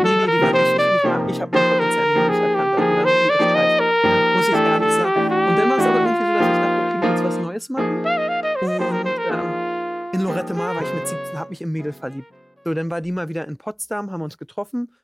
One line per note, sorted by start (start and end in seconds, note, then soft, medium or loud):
0.04 0.27 A4 loud
0.27 0.51 A#4 medium
0.41 0.85 C3 medium
0.41 0.85 F3 medium
0.41 0.85 A#3 medium
0.41 0.86 D#4 medium
0.41 0.86 G4 medium
0.54 0.77 C5 loud
0.79 1.23 D5 medium
1.03 1.39 C3 medium
1.03 1.39 F3 medium
1.03 1.39 A#3 medium
1.03 1.39 D#4 medium
1.03 1.39 G4 medium
1.53 1.97 F3 medium
1.53 1.97 A#3 medium
1.53 1.97 D#4 medium
1.53 1.98 G4 medium
1.53 1.81 C5 medium
1.79 2.31 A#4 medium
2.15 2.60 F3 medium
2.15 2.60 A#3 medium
2.15 2.60 D#4 medium
2.15 2.60 G4 medium
2.29 2.56 G#4 medium
2.55 2.79 G4 medium
2.77 3.22 F3 medium
2.77 3.22 A#3 medium
2.77 3.22 D#4 medium
2.77 3.23 G4 medium
2.77 3.06 G#4 medium
3.05 3.31 C5 loud
3.30 3.56 D5 medium
3.39 3.84 F3 medium
3.39 3.84 A#3 medium
3.39 3.85 D#4 medium
3.39 3.85 G4 medium
3.55 3.81 D#5 loud
3.79 4.56 A#4 loud
4.03 4.39 F3 medium
4.03 4.39 A#3 medium
4.03 4.39 D#4 medium
4.03 4.39 G4 medium
4.52 4.97 E3 medium
4.52 4.97 A3 medium
4.52 4.98 D4 medium
4.52 4.98 G4 medium
4.52 4.79 A4 loud
4.80 5.06 A4 medium
5.04 5.29 G4 medium
5.16 5.60 E3 medium
5.16 5.60 A3 medium
5.16 5.60 D4 medium
5.16 5.60 G4 medium
5.30 5.82 G4 medium
5.78 6.03 E3 medium
5.78 6.03 A3 medium
5.78 6.03 D4 medium
5.78 6.07 F#4 medium
5.78 6.04 G4 medium
6.05 7.29 F4 medium
6.40 6.84 F3 medium
6.40 6.85 A#3 medium
6.40 6.85 D#4 medium
6.40 6.85 G4 medium
7.02 7.38 F3 medium
7.02 7.38 A#3 medium
7.02 7.38 D#4 medium
7.02 7.39 F4 medium
7.77 8.48 F3 medium
7.77 8.49 A#3 medium
7.77 8.49 D#4 medium
7.77 8.49 G#4 medium
8.05 8.19 F5 medium
8.18 8.30 D#5 medium
8.29 8.40 F5 medium
8.43 8.57 D#5 medium
8.56 8.69 C5 medium
8.68 8.78 D#5 medium
8.78 9.14 F3 medium
8.78 9.14 A#3 medium
8.78 9.14 D#4 medium
8.78 9.15 G4 medium
8.78 8.93 C5 medium
8.92 9.03 A#4 medium
9.05 9.19 C5 medium
9.18 9.32 A#4 medium
9.29 10.00 F3 medium
9.29 10.00 A#3 medium
9.29 10.00 D#4 medium
9.29 10.27 F4 medium
9.29 10.00 G#4 medium
10.28 10.53 F3 medium
10.28 10.53 A#3 medium
10.28 10.54 D#4 medium
10.28 10.54 G4 medium
10.55 10.69 G#4 medium
10.68 10.83 A#4 medium
10.78 11.49 C#3 medium
10.78 11.49 F#3 medium
10.78 11.50 B3 soft
10.78 11.50 E4 soft
10.78 11.50 G#4 medium
10.78 11.06 C5 medium
11.04 11.53 C#5 medium
11.78 12.14 C#3 medium
11.78 12.14 F#3 medium
11.78 12.14 B3 medium
11.78 12.15 E4 medium
11.78 12.15 G#4 medium
12.05 12.20 G#4 medium
12.19 12.29 A#4 medium
12.30 13.00 C#3 soft
12.30 13.01 F#3 medium
12.30 13.01 B3 soft
12.30 13.01 E4 soft
12.30 13.01 G#4 medium
12.30 12.54 C5 medium
12.56 13.04 C#5 medium
13.30 13.47 C#3 medium
13.30 13.47 F#3 medium
13.30 13.47 B3 medium
13.30 13.47 E4 medium
13.30 13.47 A#4 medium